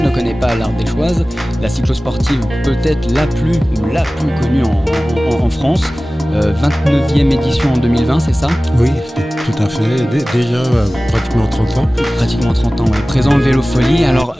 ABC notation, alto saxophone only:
X:1
M:4/4
L:1/16
Q:"Swing 16ths" 1/4=135
K:Ebmix
V:1 name="Alto saxophone"
F2 z12 z2 | z16 | z8 z3 B2 z B2 | z12 z d2 B- |
B4- B z8 z3 | z16 | z8 z3 B2 z3 | z6 z A2 z3 F4 |]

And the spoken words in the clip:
ne connaît pas l'art des choises? La cyclosportive peut-être la plus ou la plus connue en France. 29e euh, édition en 2020, c'est ça? Oui, tout à fait. déjà euh, pratiquement 30 ans. Pratiquement 30 ans, ouais. Présent Vélo Folie. Alors,